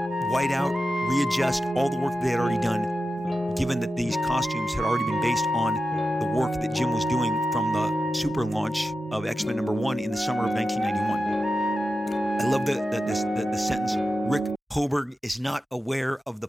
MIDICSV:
0, 0, Header, 1, 3, 480
1, 0, Start_track
1, 0, Tempo, 666667
1, 1027, Time_signature, 4, 2, 24, 8
1, 10482, End_track
2, 0, Start_track
2, 0, Title_t, "Flute"
2, 0, Program_c, 0, 73
2, 59, Note_on_c, 0, 82, 102
2, 535, Note_on_c, 0, 84, 109
2, 546, Note_off_c, 0, 82, 0
2, 1018, Note_on_c, 0, 80, 95
2, 1029, Note_off_c, 0, 84, 0
2, 1256, Note_off_c, 0, 80, 0
2, 1260, Note_on_c, 0, 80, 91
2, 2675, Note_off_c, 0, 80, 0
2, 2962, Note_on_c, 0, 82, 104
2, 3193, Note_on_c, 0, 84, 107
2, 3204, Note_off_c, 0, 82, 0
2, 3437, Note_on_c, 0, 85, 111
2, 3448, Note_off_c, 0, 84, 0
2, 3670, Note_on_c, 0, 82, 107
2, 3681, Note_off_c, 0, 85, 0
2, 4147, Note_on_c, 0, 80, 102
2, 4158, Note_off_c, 0, 82, 0
2, 4620, Note_on_c, 0, 78, 86
2, 4630, Note_off_c, 0, 80, 0
2, 4864, Note_on_c, 0, 82, 104
2, 4875, Note_off_c, 0, 78, 0
2, 6305, Note_off_c, 0, 82, 0
2, 7273, Note_on_c, 0, 78, 95
2, 7744, Note_on_c, 0, 80, 103
2, 7755, Note_off_c, 0, 78, 0
2, 8230, Note_on_c, 0, 82, 112
2, 8240, Note_off_c, 0, 80, 0
2, 8466, Note_on_c, 0, 80, 97
2, 8476, Note_off_c, 0, 82, 0
2, 8706, Note_off_c, 0, 80, 0
2, 8710, Note_on_c, 0, 80, 101
2, 9160, Note_off_c, 0, 80, 0
2, 9185, Note_on_c, 0, 75, 94
2, 9427, Note_on_c, 0, 78, 88
2, 9438, Note_off_c, 0, 75, 0
2, 9662, Note_off_c, 0, 78, 0
2, 9666, Note_on_c, 0, 78, 86
2, 10358, Note_off_c, 0, 78, 0
2, 10482, End_track
3, 0, Start_track
3, 0, Title_t, "Tine electric piano"
3, 0, Program_c, 1, 4
3, 0, Control_c, 1, 64, 127
3, 0, Note_on_c, 1, 53, 72
3, 0, Note_on_c, 1, 65, 68
3, 0, Note_on_c, 1, 68, 68
3, 0, Note_on_c, 1, 72, 82
3, 0, Note_on_c, 1, 75, 79
3, 399, Note_off_c, 1, 53, 0
3, 407, Note_off_c, 1, 65, 0
3, 415, Note_off_c, 1, 68, 0
3, 422, Note_off_c, 1, 72, 0
3, 422, Note_on_c, 1, 53, 89
3, 436, Note_on_c, 1, 65, 81
3, 454, Note_on_c, 1, 68, 82
3, 469, Note_off_c, 1, 75, 0
3, 469, Note_on_c, 1, 75, 99
3, 991, Note_off_c, 1, 53, 0
3, 998, Note_off_c, 1, 65, 0
3, 1005, Note_on_c, 1, 53, 70
3, 1007, Note_off_c, 1, 68, 0
3, 1014, Note_off_c, 1, 75, 0
3, 1021, Note_on_c, 1, 65, 71
3, 1038, Note_on_c, 1, 68, 68
3, 1050, Note_on_c, 1, 75, 79
3, 1711, Note_off_c, 1, 53, 0
3, 1719, Note_off_c, 1, 65, 0
3, 1724, Note_on_c, 1, 53, 79
3, 1728, Note_off_c, 1, 68, 0
3, 1734, Note_off_c, 1, 75, 0
3, 1739, Note_on_c, 1, 65, 64
3, 1756, Note_on_c, 1, 68, 65
3, 1770, Note_on_c, 1, 72, 83
3, 2320, Note_off_c, 1, 53, 0
3, 2327, Note_off_c, 1, 65, 0
3, 2336, Note_off_c, 1, 68, 0
3, 2343, Note_off_c, 1, 72, 0
3, 2343, Note_on_c, 1, 53, 87
3, 2357, Note_on_c, 1, 65, 78
3, 2374, Note_on_c, 1, 68, 84
3, 2389, Note_on_c, 1, 75, 100
3, 2911, Note_off_c, 1, 53, 0
3, 2919, Note_off_c, 1, 65, 0
3, 2921, Note_on_c, 1, 51, 71
3, 2927, Note_off_c, 1, 68, 0
3, 2935, Note_off_c, 1, 75, 0
3, 2937, Note_on_c, 1, 63, 69
3, 2950, Note_on_c, 1, 66, 69
3, 2955, Control_c, 1, 64, 0
3, 2967, Note_on_c, 1, 73, 80
3, 3103, Control_c, 1, 64, 127
3, 3629, Note_off_c, 1, 51, 0
3, 3637, Note_off_c, 1, 63, 0
3, 3642, Note_on_c, 1, 51, 72
3, 3644, Note_off_c, 1, 66, 0
3, 3652, Note_off_c, 1, 73, 0
3, 3657, Note_on_c, 1, 63, 67
3, 3671, Note_on_c, 1, 66, 73
3, 3687, Note_on_c, 1, 72, 83
3, 4239, Note_off_c, 1, 51, 0
3, 4246, Note_off_c, 1, 63, 0
3, 4253, Note_off_c, 1, 66, 0
3, 4260, Note_on_c, 1, 51, 89
3, 4261, Note_off_c, 1, 72, 0
3, 4275, Note_on_c, 1, 63, 80
3, 4291, Note_on_c, 1, 66, 82
3, 4308, Note_on_c, 1, 73, 96
3, 4830, Note_off_c, 1, 51, 0
3, 4838, Note_off_c, 1, 63, 0
3, 4842, Note_on_c, 1, 51, 71
3, 4846, Note_off_c, 1, 66, 0
3, 4854, Note_off_c, 1, 73, 0
3, 4857, Note_on_c, 1, 63, 67
3, 4872, Note_on_c, 1, 66, 71
3, 4888, Note_on_c, 1, 73, 77
3, 5550, Note_off_c, 1, 51, 0
3, 5557, Note_off_c, 1, 63, 0
3, 5565, Note_off_c, 1, 66, 0
3, 5568, Note_on_c, 1, 51, 70
3, 5573, Note_off_c, 1, 73, 0
3, 5583, Note_on_c, 1, 63, 65
3, 5597, Note_on_c, 1, 66, 67
3, 5614, Note_on_c, 1, 72, 80
3, 6162, Note_off_c, 1, 51, 0
3, 6169, Note_off_c, 1, 63, 0
3, 6176, Note_off_c, 1, 66, 0
3, 6185, Note_off_c, 1, 72, 0
3, 6766, Note_on_c, 1, 56, 76
3, 6784, Note_on_c, 1, 63, 66
3, 6796, Control_c, 1, 64, 0
3, 6800, Note_on_c, 1, 66, 66
3, 6815, Note_on_c, 1, 73, 83
3, 6912, Control_c, 1, 64, 127
3, 7472, Note_off_c, 1, 56, 0
3, 7481, Note_off_c, 1, 63, 0
3, 7489, Note_off_c, 1, 66, 0
3, 7491, Note_on_c, 1, 56, 76
3, 7496, Note_off_c, 1, 73, 0
3, 7506, Note_on_c, 1, 63, 65
3, 7522, Note_on_c, 1, 66, 65
3, 7537, Note_on_c, 1, 72, 86
3, 8083, Note_off_c, 1, 56, 0
3, 8091, Note_off_c, 1, 63, 0
3, 8099, Note_off_c, 1, 66, 0
3, 8106, Note_off_c, 1, 72, 0
3, 8109, Note_on_c, 1, 56, 89
3, 8125, Note_on_c, 1, 63, 81
3, 8139, Note_on_c, 1, 66, 78
3, 8156, Note_on_c, 1, 73, 99
3, 8675, Note_off_c, 1, 56, 0
3, 8683, Note_off_c, 1, 63, 0
3, 8687, Note_on_c, 1, 56, 74
3, 8690, Note_off_c, 1, 66, 0
3, 8698, Note_off_c, 1, 73, 0
3, 8701, Note_on_c, 1, 63, 66
3, 8718, Note_on_c, 1, 66, 67
3, 8734, Note_on_c, 1, 73, 81
3, 9392, Note_off_c, 1, 56, 0
3, 9399, Note_off_c, 1, 63, 0
3, 9405, Note_on_c, 1, 56, 77
3, 9408, Note_off_c, 1, 66, 0
3, 9416, Note_off_c, 1, 73, 0
3, 9421, Note_on_c, 1, 63, 71
3, 9436, Note_on_c, 1, 66, 73
3, 9450, Note_on_c, 1, 72, 83
3, 10000, Note_off_c, 1, 56, 0
3, 10008, Note_off_c, 1, 63, 0
3, 10016, Note_off_c, 1, 66, 0
3, 10023, Note_off_c, 1, 72, 0
3, 10023, Note_on_c, 1, 56, 87
3, 10036, Note_on_c, 1, 63, 80
3, 10054, Note_on_c, 1, 66, 85
3, 10068, Note_on_c, 1, 73, 96
3, 10482, Note_off_c, 1, 56, 0
3, 10482, Note_off_c, 1, 63, 0
3, 10482, Note_off_c, 1, 66, 0
3, 10482, Note_off_c, 1, 73, 0
3, 10482, End_track
0, 0, End_of_file